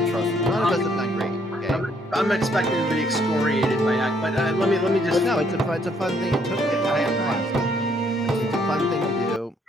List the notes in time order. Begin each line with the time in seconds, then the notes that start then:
Already playing: A2 F3 F4
0.07 F4
0.14 F4
0.21 F4, darbuka ka
0.30 F4
0.36 F4
0.43 F4, frame drum
0.48 darbuka dum
0.52 F4
0.61 F4 A4, darbuka ka
0.69 G3 G4, darbuka tek, frame drum
0.97 darbuka ka
1.21 darbuka tek, frame drum
1.69 A2, darbuka dum, frame drum
2.06 darbuka ka
2.16 A3 A4, darbuka ka
2.42 frame drum, darbuka dum
2.52 A#3 A#4, darbuka ka
2.64 C4 C5, darbuka tek, frame drum
2.88 A#3 A#4, darbuka ka
3.12 A3 A4, darbuka tek, frame drum
3.39 A#4
3.62 A3 A4, frame drum, darbuka dum
3.70 G4
3.79 A3 A4
3.89 darbuka ka
4.00 darbuka ka
4.36 G4, darbuka dum
4.49 darbuka ka
4.61 F3 F4, darbuka tek, frame drum
4.73 darbuka ka
4.86 E4, darbuka ka
5.09 F3 F4, darbuka tek, frame drum
5.23 darbuka ka
5.30 A4
5.34 G3 G4, darbuka tek
5.49 darbuka ka
5.60 A2, darbuka dum, frame drum
5.97 darbuka ka
6.01 C5
6.09 A#3 A#4
6.32 darbuka dum, frame drum
6.44 C4 C5, darbuka ka
6.56 D4 D5, darbuka tek, frame drum
6.82 C5, darbuka ka
6.98 C5
7.05 A#3 A#4, darbuka tek, frame drum
7.32 C4 C5
7.53 A#3 A#4, frame drum, darbuka dum
7.58 A#4
7.92 darbuka ka
8.05 darbuka ka
8.29 A3 A4, frame drum, darbuka dum
8.42 darbuka ka
8.53 G3 G4, darbuka tek, frame drum
8.77 F3 F4, darbuka ka
9.01 G3 G4, darbuka tek, frame drum
9.29 A4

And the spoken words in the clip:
Trust me. None of us have done great. Okay. I'm, I'm expecting to be excoriated by Act, but uh, let me let me just. But no, it's a fun, it's a fun thing. It took a Yeah, long time, so it. That's it's a fun thing to do.